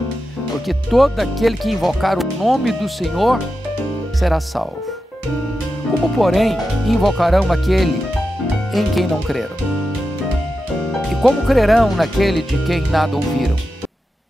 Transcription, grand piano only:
0.00 0.11 A3 medium
0.00 0.11 A#3 medium
0.00 0.11 C4 medium
0.00 0.11 F#4 medium
0.36 0.47 A3 medium
0.36 0.48 A#3 medium
0.36 0.48 C4 medium
0.36 0.48 F#4 medium
0.50 0.87 D5 medium
0.87 1.20 F4 medium
0.87 1.42 A#4 medium
1.21 1.43 D3 medium
1.21 1.43 G3 soft
1.21 1.43 C4 soft
1.21 1.43 F4 medium
1.60 1.97 D5 medium
1.95 2.51 F#4 medium
1.95 2.29 D#5 medium
2.18 2.30 F#3 medium
2.18 2.30 A3 medium
2.18 2.30 C4 medium
2.18 2.30 D#4 medium
2.55 2.67 F#3 medium
2.55 2.67 A3 medium
2.55 2.67 C4 medium
2.55 2.67 D#4 medium
2.68 3.06 D#5 medium
3.05 3.28 F4 medium
3.05 3.42 A#4 medium
3.29 3.40 D3 medium
3.29 3.40 G3 medium
3.29 3.40 C4 medium
3.29 3.40 F4 medium
3.42 3.66 C5 medium
3.65 3.77 D5 medium
3.78 3.99 D#3 medium
3.78 3.99 A3 medium
3.78 3.99 D4 medium
3.78 3.99 G4 medium
3.78 4.01 C5 medium
4.03 4.85 F4 soft
4.03 4.84 A#4 medium
4.75 4.88 A4 medium
4.88 4.93 A#4 medium
5.12 5.24 C5 medium
5.25 5.82 D4 medium
5.25 5.82 D#4 medium
5.25 5.58 A#4 medium
5.61 5.83 C5 medium
5.84 6.31 C3 medium
5.84 6.31 F3 medium
5.84 6.31 A#3 medium
5.84 6.31 D4 medium
5.84 5.97 D#5 medium
5.98 6.20 F5 medium
6.22 6.27 D#5 medium
6.35 6.87 G#4 medium
6.35 6.59 A#4 medium
6.35 6.58 E5 loud
6.59 7.05 A#4 medium
6.59 7.05 C#5 medium
6.59 6.89 F#5 medium
6.70 6.91 E3 medium
6.70 6.91 G#3 medium
6.70 6.91 A#3 medium
6.70 6.92 C#4 medium
6.88 6.94 G#4 medium
6.95 7.07 A4 medium
7.08 7.29 A#4 medium
7.31 7.42 C5 medium
7.44 7.77 D#4 medium
7.44 7.77 A#4 medium
7.79 8.00 C3 medium
7.79 8.00 F3 medium
7.79 8.00 A#3 medium
7.79 8.00 D#4 medium
7.79 8.04 C5 medium
8.03 8.16 D#5 loud
8.16 8.37 G5 loud
8.39 8.50 C3 medium
8.39 8.50 F3 medium
8.39 8.50 A#3 medium
8.39 8.50 D#4 medium
8.39 8.51 F5 medium
8.52 9.08 A#4 medium
8.52 8.75 C5 medium
8.52 8.73 F#5 loud
8.75 9.03 F#4 medium
8.75 9.21 C5 medium
8.75 9.03 D#5 loud
8.88 9.09 C3 medium
8.88 9.09 F3 medium
8.88 9.09 A#3 medium
8.88 9.09 D#4 medium
9.05 9.11 F#4 medium
9.12 9.17 G#4 medium
9.25 9.46 A#4 medium
9.49 9.61 C5 medium
9.60 10.15 D3 medium
9.60 10.15 G3 medium
9.60 10.16 C4 medium
9.60 10.18 D4 medium
9.60 10.15 F4 medium
9.60 9.95 A#4 medium
9.98 10.21 C5 medium
10.20 10.31 D3 medium
10.20 10.32 G3 medium
10.20 10.31 C4 medium
10.20 10.32 F4 medium
10.20 10.32 D#5 loud
10.34 10.55 F5 medium
10.58 10.70 D#5 medium
10.69 11.24 F3 medium
10.69 11.24 A#3 medium
10.69 11.24 D#4 medium
10.69 11.25 G4 medium
10.69 10.93 A#4 medium
10.69 10.94 C#5 medium
10.69 10.93 F5 loud
10.94 11.28 A#4 medium
10.94 11.39 C#5 medium
10.94 11.27 G5 loud
11.29 11.40 F3 medium
11.29 11.40 A#3 medium
11.29 11.75 C#4 medium
11.29 11.40 D#4 medium
11.29 11.40 F4 medium
11.29 11.66 G4 medium
11.29 11.65 A#4 loud
11.67 11.76 D#4 medium
11.67 11.76 G4 medium
11.67 12.16 A#4 medium
11.78 11.99 F3 medium
11.78 11.99 A#3 medium
11.78 11.99 D#4 medium
11.78 11.99 G4 medium
12.15 12.35 F3 medium
12.15 12.35 A#3 medium
12.15 12.35 D#4 medium
12.15 12.36 G4 medium
12.15 12.49 C5 medium
12.53 12.85 D#4 medium
12.53 12.85 G4 medium
12.53 12.89 A#4 medium
12.89 13.22 D4 medium
12.89 13.22 F4 medium
12.89 13.80 B4 medium
13.23 13.44 G#3 medium
13.23 13.44 B3 medium
13.23 13.44 D4 medium
13.23 13.44 F4 medium

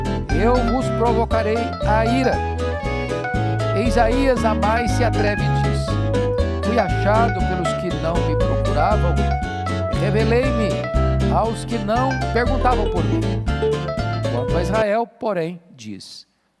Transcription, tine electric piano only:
0.00 0.16 A5 medium
0.29 0.53 G5 medium
0.55 0.68 F5 medium
0.68 1.16 E5 medium
1.31 1.55 D5 medium
1.56 1.72 F5 medium
1.73 1.82 E5 medium
1.81 2.08 D5 medium
2.06 2.24 F5 medium
2.24 2.33 G5 medium
2.32 3.19 G#5 medium
3.24 3.58 F#5 loud
3.60 3.86 E5 medium
3.85 4.11 C#5 medium
4.11 4.34 B4 medium
4.37 4.62 C#5 medium
4.63 4.69 D#5 loud
4.77 5.20 F#5 loud
5.18 5.26 G5 medium
5.27 5.64 G#5 loud
5.64 5.89 E5 medium
5.88 6.14 C#5 medium
6.14 6.39 B4 medium
6.38 6.64 C#5 medium
6.63 6.78 D5 medium
6.79 7.25 F#5 medium
7.28 7.66 F#5 medium
7.65 7.91 E5 loud
7.91 8.17 C#5 medium
8.15 8.41 B4 medium
8.41 8.67 C#5 medium
8.65 8.72 D5 medium
8.80 9.32 F5 medium
9.31 9.65 F#5 medium
9.66 9.90 E5 loud
9.93 10.40 C#5 medium
10.43 10.80 D5 medium
10.84 11.30 E5 medium
11.96 12.10 A5 medium
12.11 12.21 G5 medium
12.22 12.35 F5 medium
12.36 12.46 E5 medium
12.47 12.60 D5 medium
12.61 12.71 C5 medium
12.72 12.86 A#4 medium
12.86 12.97 A4 medium
12.98 13.11 G4 medium
13.12 13.18 E4 medium
13.48 13.61 F5 medium
13.62 13.73 A4 medium
13.73 13.87 C5 medium
13.88 13.98 E5 medium
13.99 14.12 F5 medium
14.13 14.24 E5 medium
14.24 14.38 C#5 medium
14.37 14.82 B4 medium

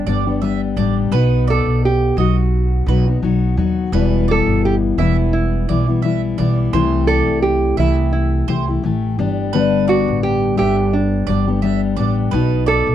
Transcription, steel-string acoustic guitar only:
0.07 0.27 G3 soft
0.07 0.26 B3 medium
0.07 0.26 D4 medium
0.07 0.25 G4 medium
0.26 0.41 G3 soft
0.26 0.42 B3 soft
0.26 0.42 D4 soft
0.26 0.42 G4 soft
0.42 0.76 G3 medium
0.42 0.78 B3 medium
0.42 0.78 D4 medium
0.42 0.78 G4 medium
0.78 1.12 G3 medium
0.78 1.12 B3 medium
0.78 1.13 D4 medium
0.78 1.14 G4 medium
1.13 2.17 B2 medium
1.13 2.18 B3 medium
1.13 2.18 D#4 medium
2.17 2.87 F#3 soft
2.17 2.87 B3 soft
2.17 2.87 D#4 medium
2.17 2.88 F#4 medium
2.88 3.07 F#3 soft
2.88 3.07 B3 medium
2.88 3.06 D#4 medium
2.88 3.05 F#4 medium
3.07 3.22 B3 soft
3.07 3.22 D#4 soft
3.07 3.22 F#4 soft
3.22 3.56 F#3 medium
3.22 3.57 B3 medium
3.22 3.57 D#4 medium
3.22 3.58 F#4 medium
3.57 3.92 F#3 medium
3.57 3.93 B3 medium
3.57 3.93 D#4 medium
3.57 3.93 F#4 medium
3.93 4.98 E2 medium
3.93 4.98 B2 medium
3.93 4.98 E3 medium
3.93 4.98 G3 medium
3.93 4.98 B3 medium
3.93 4.99 E4 medium
4.98 5.68 E3 medium
4.98 5.69 G3 medium
4.98 5.68 B3 medium
4.98 5.70 E4 medium
5.69 5.87 E3 soft
5.69 5.87 G3 soft
5.69 5.88 B3 medium
5.69 5.87 E4 medium
5.88 6.02 E3 soft
5.88 6.03 G3 soft
5.88 6.03 B3 soft
5.88 6.03 E4 soft
6.03 6.36 E3 medium
6.03 6.38 G3 medium
6.03 6.38 B3 medium
6.03 6.39 E4 medium
6.38 6.72 E3 medium
6.38 6.73 G3 medium
6.38 6.73 B3 medium
6.38 6.73 E4 medium
6.73 7.78 C3 medium
6.73 7.77 E3 medium
6.73 7.78 A3 medium
6.73 7.78 E4 medium
6.73 7.80 G4 medium
7.79 8.46 E3 medium
7.79 8.47 A3 medium
7.79 8.48 E4 medium
7.79 8.49 G4 medium
8.47 8.66 E3 medium
8.47 8.67 A3 medium
8.47 8.67 E4 medium
8.47 8.67 G4 medium
8.68 8.83 A3 soft
8.68 8.84 E4 soft
8.68 8.83 G4 medium
8.84 9.18 E3 medium
8.84 9.18 A3 soft
8.84 9.19 E4 medium
8.84 9.19 G4 medium
9.19 9.53 G3 medium
9.19 9.53 B3 medium
9.19 9.53 D4 medium
9.19 9.54 G4 medium
9.54 10.58 G2 medium
9.54 10.58 D3 medium
9.54 10.57 G3 medium
9.54 10.59 B3 medium
9.54 10.59 D4 medium
10.58 11.27 G3 medium
10.58 11.29 B3 medium
10.58 11.28 D4 medium
10.58 11.29 G4 medium
11.28 11.47 G3 medium
11.28 11.47 B3 medium
11.28 11.46 D4 medium
11.28 11.46 G4 medium
11.47 11.61 G3 soft
11.47 11.62 B3 soft
11.47 11.62 D4 soft
11.47 11.63 G4 soft
11.63 11.96 G3 medium
11.63 11.97 B3 medium
11.63 11.98 D4 medium
11.63 11.98 G4 medium
11.98 12.32 G3 medium
11.98 12.33 B3 medium
11.98 12.33 D4 medium
11.98 12.33 G4 medium
12.33 12.95 B2 medium
12.33 12.95 B3 medium
12.33 12.95 D#4 medium

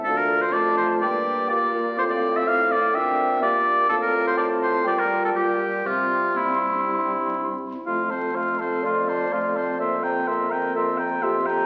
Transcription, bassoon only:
0.05 0.55 D2 medium
0.53 1.03 F2 soft
1.02 1.50 G2 medium
1.50 1.99 A#2 medium
1.98 2.95 A2 medium
2.94 3.89 A#2 medium
3.89 4.87 A2 medium
4.86 5.84 A#2 medium
5.85 7.57 C3 soft
7.87 8.29 F2 soft
8.35 8.78 F2 soft
8.83 9.26 F2 soft
9.32 9.75 F2 soft
9.80 10.22 F2 soft
10.28 10.70 F2 soft
10.75 11.18 F2 medium
11.23 11.65 F2 medium

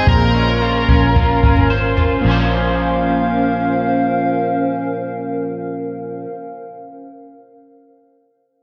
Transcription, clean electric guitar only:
0.00 0.12 G#3 medium
0.00 0.34 C4 medium
0.00 0.12 D#4 medium
0.07 2.20 A#2 medium
0.34 0.88 C#4 soft
0.62 1.15 F4 soft
0.89 1.43 C#4 soft
1.16 1.96 F4 soft
1.43 2.27 C#4 soft
1.70 2.31 C5 medium
1.97 2.29 F4 soft
2.21 6.24 A#2 medium
2.21 6.27 F3 medium
2.26 6.29 A#3 medium
2.26 6.31 C#4 medium
2.26 6.33 F4 medium
2.31 6.35 C5 medium

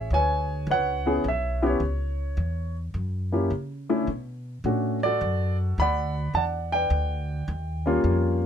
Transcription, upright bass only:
0.10 0.66 D2 medium
0.67 1.22 C#2 medium
1.24 1.79 B1 medium
1.80 2.35 C#2 medium
2.37 2.92 E2 medium
2.94 3.49 F#2 medium
3.50 4.06 C#3 medium
4.07 4.62 B2 medium
4.64 5.19 A2 medium
5.21 5.76 F#2 medium
5.78 6.33 D2 medium
6.34 6.89 E2 medium
6.90 7.46 D2 medium
7.48 8.03 D#2 medium
8.04 8.46 F2 medium

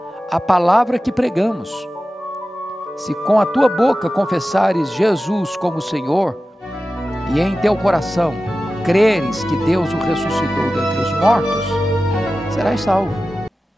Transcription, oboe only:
0.00 0.13 D5 soft
0.12 1.02 C#5 soft
1.03 2.83 D5 medium
2.86 3.80 B4 medium
3.79 4.24 A#4 medium
4.25 4.71 A#4 medium
4.72 5.19 B4 medium
5.18 5.67 C#5 medium
5.66 6.37 D5 soft
6.61 6.72 F#4 medium
6.72 6.95 E4 medium
6.96 7.10 B4 medium
7.09 7.34 A4 medium
7.32 7.54 G4 medium
7.55 7.65 F#4 medium
7.77 7.88 A#4 medium
8.01 8.23 F#4 medium
8.24 8.49 F#4 medium
8.47 8.72 A4 medium
8.71 8.95 F#4 medium
8.94 9.15 A4 medium
9.16 9.26 C#5 medium
9.39 9.49 B4 medium
9.61 9.83 A4 medium
9.84 10.29 G4 medium
10.29 10.74 B4 loud
10.75 11.20 E5 loud
11.22 11.32 D5 loud
11.44 11.54 D5 medium
11.68 12.13 A#4 loud
12.13 12.28 F#4 loud
12.27 12.49 E4 medium
12.50 12.55 B4 medium
12.61 12.71 A4 medium
12.72 13.09 G#4 medium
13.07 13.48 F#4 medium

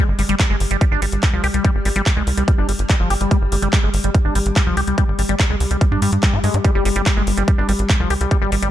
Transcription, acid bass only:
0.19 0.22 G3 medium
0.29 0.35 G3 loud
0.40 0.46 G3 medium
0.50 0.56 G#3 medium
0.71 0.77 G3 medium
0.81 0.85 G3 medium
0.92 1.01 D4 medium
1.02 1.06 G3 medium
1.23 1.29 G3 medium
1.33 1.43 F3 medium
1.44 1.47 G4 loud
1.54 1.63 G3 medium
1.65 1.71 G3 loud
1.85 1.89 G3 medium
1.96 2.02 G3 loud
2.06 2.12 G3 medium
2.17 2.23 G#3 medium
2.37 2.44 G3 medium
2.48 2.52 G3 medium
2.58 2.68 D4 medium
2.69 2.72 G3 medium
2.90 2.96 G3 medium
3.00 3.09 F3 medium
3.10 3.14 G4 loud
3.21 3.30 G3 medium
3.31 3.37 G3 loud
3.52 3.56 G3 medium
3.62 3.69 G3 loud
3.73 3.79 G3 medium
3.83 3.89 G#3 medium
4.04 4.10 G3 medium
4.15 4.18 G3 medium
4.25 4.34 D4 medium
4.35 4.39 G3 medium
4.56 4.62 G3 medium
4.67 4.76 F3 medium
4.77 4.81 G4 loud
4.88 4.97 G3 medium
4.98 5.04 G3 loud
5.19 5.22 G3 medium
5.29 5.35 G3 loud
5.40 5.46 G3 medium
5.50 5.56 G#3 medium
5.71 5.77 G3 medium
5.81 5.85 G3 medium
5.92 6.01 D4 medium
6.02 6.11 G3 medium
6.23 6.35 G3 medium
6.33 6.39 G4 medium
6.44 6.56 G#3 medium
6.54 6.58 G4 medium
6.65 6.71 G3 loud
6.75 6.84 G3 loud
6.85 6.89 G3 medium
6.96 7.02 G3 loud
7.06 7.12 G3 medium
7.17 7.23 G#3 medium
7.37 7.44 G3 medium
7.48 7.52 G3 medium
7.58 7.68 D4 medium
7.69 7.72 G3 medium
7.90 7.96 G3 medium
8.00 8.09 F3 medium
8.10 8.14 G4 loud
8.21 8.30 G3 medium
8.31 8.37 G3 loud
8.42 8.51 G3 loud
8.52 8.56 G3 medium
8.62 8.69 G3 loud

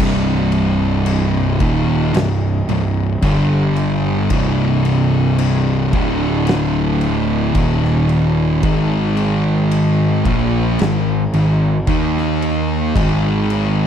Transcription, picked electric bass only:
0.00 1.56 C1 medium
1.60 2.11 D#1 loud
2.14 2.64 C1 medium
2.68 3.18 C1 medium
3.23 4.27 G1 loud
4.31 5.89 C1 medium
5.93 7.51 D1 loud
7.55 8.59 D#1 loud
8.63 10.21 G#1 medium
10.25 10.75 A#1 medium
10.80 11.30 G#1 medium
11.33 11.83 G#1 medium
11.88 12.91 D#2 loud
12.96 13.87 G#1 medium

